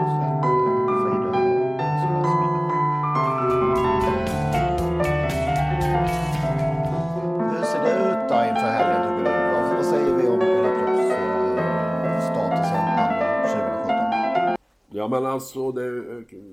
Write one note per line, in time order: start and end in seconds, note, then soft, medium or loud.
0.00 0.20 D3 medium
0.00 0.43 A5 medium
0.21 0.43 C3 medium
0.43 0.65 B2 medium
0.43 1.76 B4 soft
0.43 0.88 B5 medium
0.66 0.88 A2 medium
0.88 1.10 G2 medium
0.88 1.34 D6 medium
1.11 1.33 A2 medium
1.33 1.56 B2 medium
1.33 1.79 G5 medium
1.56 1.78 C3 medium
1.79 2.01 D3 medium
1.79 2.66 B4 soft
1.79 2.24 A5 medium
2.02 2.24 F3 medium
2.24 2.57 E3 medium
2.24 2.68 B5 medium
2.70 3.03 D3 medium
2.70 3.04 B5 medium
3.03 3.15 D6 medium
3.15 3.37 C3 medium
3.15 4.04 A4 soft
3.15 3.27 C6 loud
3.27 3.39 D6 medium
3.38 3.61 B2 medium
3.38 3.50 E6 medium
3.50 3.62 D6 medium
3.61 3.84 A2 medium
3.61 3.73 C6 medium
3.73 3.85 B5 medium
3.84 4.07 G2 medium
3.84 4.08 A5 medium
4.07 4.30 A2 medium
4.07 4.54 C5 medium
4.31 4.53 D3 medium
4.54 4.76 F3 medium
4.54 5.43 A4 soft
4.54 5.00 F5 medium
4.78 5.00 E3 medium
5.00 5.22 D3 medium
5.00 5.23 D5 medium
5.23 5.46 C3 medium
5.23 5.47 E5 medium
5.47 5.70 D3 medium
5.47 5.59 F5 medium
5.58 5.71 G5 medium
5.71 5.94 F3 medium
5.71 5.83 A5 medium
5.82 5.95 G5 medium
5.94 6.18 E3 medium
5.94 6.87 A4 soft
5.94 6.43 F5 medium
6.20 6.42 D3 soft
6.43 6.67 C3 medium
6.43 7.15 E5 medium
6.68 6.90 D3 soft
6.92 7.14 E3 medium
7.16 7.38 F3 medium
7.39 7.50 A3 medium
7.51 7.70 A3 soft
7.62 7.82 A4 soft
7.62 7.86 D5 medium
7.74 7.93 C4 soft
7.85 7.96 A3 medium
7.85 8.09 A4 medium
7.85 8.30 C5 medium
7.85 8.32 E5 medium
7.98 8.17 A3 soft
8.10 8.29 A4 soft
8.21 8.40 C4 medium
8.32 8.43 A3 medium
8.32 8.56 F5 medium
8.44 8.63 A3 soft
8.56 8.75 A4 medium
8.56 8.79 G5 medium
8.67 8.79 C4 medium
8.79 9.24 F3 medium
8.79 9.01 A4 medium
8.79 9.23 C5 medium
8.79 9.26 F5 loud
8.91 9.10 A3 medium
9.02 9.21 A4 medium
9.14 9.33 C4 medium
9.25 9.70 F3 medium
9.25 9.69 F4 medium
9.25 9.47 A4 medium
9.25 9.71 D5 loud
9.37 9.55 A3 medium
9.48 9.67 A4 medium
9.60 9.78 C4 medium
9.71 10.16 F3 medium
9.71 10.15 F4 medium
9.71 9.93 A4 medium
9.71 10.17 C5 medium
9.83 10.02 A3 medium
9.94 10.13 A4 medium
10.07 10.18 C4 medium
10.19 10.63 F#3 medium
10.30 10.48 A3 medium
10.41 10.59 F#4 medium
10.41 10.63 C#5 loud
10.52 10.70 B3 medium
10.64 11.09 F#3 medium
10.64 10.86 A4 medium
10.64 10.86 B4 medium
10.64 10.87 D#5 medium
10.75 10.94 A3 medium
10.87 11.05 F#4 medium
10.87 10.98 F#5 medium
10.98 11.17 B3 medium
10.98 11.10 E5 medium
11.10 11.55 F#3 medium
11.10 11.54 A4 medium
11.10 11.54 B4 medium
11.10 11.55 D#5 loud
11.23 11.40 A3 soft
11.34 11.52 F#4 medium
11.46 11.57 B3 medium
11.57 12.03 E3 medium
11.57 11.79 A4 medium
11.57 12.01 C5 medium
11.57 12.04 D#5 medium
11.69 11.87 A3 soft
11.80 11.99 A4 soft
11.92 12.11 C4 soft
12.04 12.50 E3 medium
12.04 12.26 A4 soft
12.04 12.48 C5 medium
12.04 12.51 E5 medium
12.16 12.35 A3 soft
12.28 12.46 A4 soft
12.39 12.51 C4 soft
12.51 12.97 E3 medium
12.51 12.63 F5 medium
12.63 12.81 G#3 soft
12.63 12.75 G5 medium
12.74 12.93 E4 soft
12.74 12.86 A5 medium
12.86 12.98 B3 soft
12.86 12.98 G5 medium
12.97 13.08 A3 medium
12.97 13.09 F5 loud
13.09 13.28 A3 soft
13.09 13.21 E5 medium
13.21 13.39 E4 medium
13.21 13.44 D5 medium
13.32 13.51 C4 medium
13.43 13.54 A3 medium
13.43 13.87 A4 medium
13.43 13.87 C5 medium
13.43 13.90 E5 medium
13.55 13.74 A3 soft
13.67 13.85 E4 medium
13.79 13.97 C4 soft
13.89 14.00 A3 medium
13.89 14.12 F5 medium
14.01 14.20 A3 soft
14.12 14.31 E4 medium
14.12 14.24 G5 medium
14.23 14.36 C4 medium
14.23 14.35 E5 medium
14.35 14.56 F3 medium
14.35 14.47 F5 loud
14.47 14.56 A3 medium
14.47 14.56 G5 medium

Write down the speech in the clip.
Så att uh, frid över Pisonörs minne. Hur ser det ut då inför helgen tycker du? Vad, vad säger vi om Elitloppsstatusen anno 2017? Ja men alltså det, är-